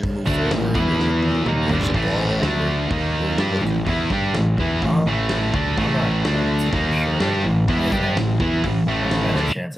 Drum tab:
CC |x---x-----------|----------------|----------------|----------------|
HH |----------------|o---o---o---o---|o---o---o---o---|o---o---o---o---|
SD |----o---o-------|----o-------o---|--o-o-------o---|----o-------o---|
T1 |----------oo----|----------------|----------------|----------------|
T2 |------------o---|----------------|----------------|----------------|
FT |--------------oo|----------------|----------------|----------------|
BD |o-o---o---------|o-------o-------|o-o---o-o-----o-|o-------o-------|

CC |----------------|
HH |o---o---o---o---|
SD |----o-------o-o-|
T1 |----------------|
T2 |----------------|
FT |---------------o|
BD |o-o---o-o-------|